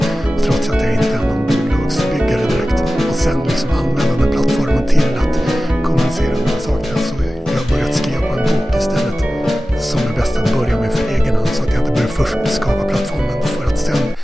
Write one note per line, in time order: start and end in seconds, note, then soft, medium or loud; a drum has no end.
0.00 0.11 E3 medium
0.00 0.22 E3 medium
0.00 2.59 A3 medium
0.00 0.11 A3 medium
0.00 0.11 C#4 medium
0.00 1.19 C#4 medium
0.00 snare medium
0.23 0.56 E2 medium
0.23 0.70 G#3 medium
0.23 2.02 E4 medium
0.23 kick medium
0.48 0.60 E3 medium
0.48 0.60 A3 soft
0.48 0.60 C#4 medium
0.48 snare medium
0.69 0.96 A3 loud
0.69 0.97 F#4 medium
0.73 1.05 F#1 medium
0.73 kick medium
0.97 1.09 F#3 medium
0.97 1.19 A3 medium
0.97 1.09 A3 medium
0.97 1.10 C#4 medium
0.97 2.19 F#4 medium
1.01 snare medium
1.19 1.55 C#2 medium
1.19 1.49 F#3 medium
1.19 1.48 C#4 medium
1.19 kick medium
1.48 1.70 E3 medium
1.48 1.59 F#3 medium
1.48 1.59 A3 medium
1.48 2.94 C#4 medium
1.48 1.60 C#4 medium
1.48 snare medium
1.69 2.04 B1 medium
1.69 1.99 D#3 medium
1.69 2.67 B3 medium
1.69 kick medium
1.96 2.08 D#3 medium
1.96 2.18 F#3 medium
1.96 2.09 F#3 medium
1.96 2.09 B3 medium
1.96 2.50 D#4 medium
1.96 snare medium
2.19 2.53 B1 medium
2.19 2.45 A3 loud
2.19 4.63 F#4 medium
2.19 kick medium
2.36 snare soft
2.44 2.69 G#3 medium
2.44 5.05 E4 medium
2.49 2.59 D#3 medium
2.49 2.59 F#3 medium
2.49 2.59 B3 medium
2.49 snare medium
2.68 3.03 E2 medium
2.68 2.97 F#3 medium
2.68 3.18 B3 medium
2.68 kick medium
2.85 snare soft
2.95 3.17 E3 medium
2.95 3.08 E3 medium
2.95 3.53 C#4 medium
2.95 snare medium
2.99 3.08 A3 medium
2.99 3.09 B3 medium
3.17 3.44 E3 medium
3.17 5.19 B3 medium
3.17 kick medium
3.21 3.54 E2 medium
3.45 3.58 E3 medium
3.45 3.68 F#3 medium
3.45 3.59 G#3 soft
3.45 3.74 D4 medium
3.45 snare medium
3.51 3.59 B3 medium
3.68 4.04 F#2 medium
3.68 3.94 E3 medium
3.68 3.96 C#4 medium
3.68 kick medium
3.95 4.20 E3 medium
3.95 4.08 F#3 medium
3.95 4.18 C#4 medium
3.95 snare medium
4.00 4.09 A3 medium
4.00 4.09 C#4 medium
4.18 4.53 C#2 medium
4.18 4.66 G#3 medium
4.18 7.08 C#4 medium
4.18 kick medium
4.48 4.58 F#3 medium
4.48 4.58 A3 soft
4.48 4.59 C#4 medium
4.48 snare medium
4.67 5.02 B1 medium
4.67 4.80 A3 medium
4.67 4.75 F#4 medium
4.67 kick medium
4.95 5.08 D#3 medium
4.95 5.08 F#3 medium
4.95 5.15 A3 medium
4.95 7.41 F#4 medium
4.95 snare medium
4.99 5.08 B3 medium
5.13 5.20 F#3 soft
5.13 5.46 D#4 soft
5.19 5.53 D#2 loud
5.19 5.47 E3 medium
5.19 5.69 B3 medium
5.19 kick medium
5.34 snare soft
5.45 5.57 D#3 medium
5.45 5.67 F#3 medium
5.45 5.57 F#3 medium
5.45 5.58 B3 medium
5.45 6.24 D#4 medium
5.45 snare medium
5.65 6.20 E3 medium
5.65 8.80 B3 medium
5.70 6.02 E2 medium
5.70 kick medium
5.97 6.07 E3 medium
5.97 6.07 G#3 medium
5.97 6.08 B3 medium
5.97 snare medium
6.18 6.52 B1 medium
6.18 6.46 G#3 medium
6.18 6.45 E4 medium
6.18 kick medium
6.34 snare soft
6.45 6.56 E3 medium
6.45 6.56 G#3 soft
6.45 7.45 A3 medium
6.45 6.57 B3 medium
6.45 9.06 E4 medium
6.45 snare medium
6.69 7.01 A1 medium
6.69 kick medium
6.83 snare soft
6.95 7.05 E3 medium
6.95 7.06 A3 medium
6.95 7.06 C#4 medium
6.95 snare medium
7.19 7.51 E2 medium
7.19 kick medium
7.46 7.56 E3 medium
7.46 7.56 A3 medium
7.46 7.57 C#4 medium
7.46 snare soft
7.57 snare medium
7.68 8.01 D2 medium
7.68 8.11 D3 medium
7.68 9.28 A4 medium
7.68 kick medium
7.68 crash medium
7.95 8.05 F#3 medium
7.95 8.06 A3 medium
7.95 8.06 D4 medium
7.95 snare medium
8.09 8.20 E3 medium
8.09 8.28 C#5 medium
8.19 8.72 A1 medium
8.19 8.37 F#3 medium
8.19 8.72 D5 medium
8.19 kick medium
8.36 8.71 A3 medium
8.36 9.98 F#5 medium
8.44 8.55 F#3 medium
8.44 8.56 A3 medium
8.44 8.56 D4 medium
8.44 snare medium
8.69 9.02 G1 medium
8.69 9.12 G3 medium
8.69 9.18 D5 medium
8.69 kick medium
8.95 9.06 G3 medium
8.95 9.06 A#3 medium
8.95 9.06 D4 medium
8.95 snare medium
9.10 9.20 E3 medium
9.10 10.09 C#5 medium
9.19 9.51 D2 medium
9.19 9.56 D3 medium
9.19 9.78 A#4 medium
9.19 kick medium
9.44 9.55 G3 medium
9.44 9.56 A#3 medium
9.44 9.56 D4 medium
9.44 snare medium
9.69 10.02 D2 medium
9.69 10.14 D3 medium
9.69 11.67 A4 medium
9.69 kick medium
9.96 10.06 F#3 medium
9.96 10.06 A3 medium
9.96 10.06 D4 medium
9.96 snare medium
10.09 10.23 E3 medium
10.09 10.26 C#5 medium
10.18 10.70 B1 medium
10.18 10.33 F#3 medium
10.18 12.05 D5 medium
10.18 kick soft
10.34 10.66 A3 medium
10.34 11.96 F#5 medium
10.44 10.55 F#3 medium
10.44 10.55 A3 medium
10.44 10.55 D4 medium
10.44 snare medium
10.68 11.00 A1 medium
10.68 11.09 A3 loud
10.68 11.07 E5 medium
10.68 kick medium
10.94 11.05 E3 medium
10.94 11.06 A3 medium
10.94 11.06 C#4 medium
10.94 snare medium
11.07 11.17 G3 medium
11.07 11.20 E5 medium
11.17 11.70 C#2 medium
11.17 11.53 A3 medium
11.17 12.92 E5 medium
11.17 kick medium
11.45 11.55 E3 medium
11.45 11.56 A3 soft
11.45 11.56 C#4 medium
11.45 snare medium
11.68 12.01 D2 medium
11.68 12.08 D3 medium
11.68 13.68 A4 medium
11.68 kick medium
11.94 12.05 F#3 medium
11.94 12.06 A3 soft
11.94 12.06 D4 medium
11.94 snare medium
12.07 12.18 E3 medium
12.07 12.24 C#5 medium
12.17 12.70 G#1 medium
12.17 12.29 F#3 medium
12.17 12.67 D5 medium
12.17 kick medium
12.30 12.64 A3 medium
12.30 13.93 F#5 medium
12.44 12.55 F#3 medium
12.44 12.55 A3 soft
12.44 12.55 D4 medium
12.44 snare medium
12.67 13.00 G1 medium
12.67 13.03 G3 medium
12.67 13.14 D5 medium
12.67 kick medium
12.93 13.04 G3 medium
12.93 13.04 B3 medium
12.93 13.05 D4 medium
12.93 snare medium
13.06 13.18 E3 medium
13.06 14.06 C#5 medium
13.06 snare soft
13.17 13.69 D2 medium
13.17 13.55 D3 medium
13.17 14.15 B4 medium
13.17 kick soft
13.42 13.54 G3 soft
13.42 13.54 B3 medium
13.42 13.54 D4 medium
13.42 snare medium
13.67 13.99 A1 loud
13.67 14.07 D3 medium
13.67 14.15 A4 medium
13.67 kick medium
13.92 14.03 E3 medium
13.92 14.03 A3 medium
13.92 14.04 D4 medium
13.92 snare medium
14.05 14.15 E3 medium
14.05 14.15 C#5 medium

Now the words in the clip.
och trots att jag inte är någon bolagsbyggare direkt. Och sen liksom använda den plattformen till att kommunicera de här sakerna. Så jag har börjat skriva på en bok istället som är bäst att börja med för egen hand så att jag inte börjar först skapa plattformen för att sen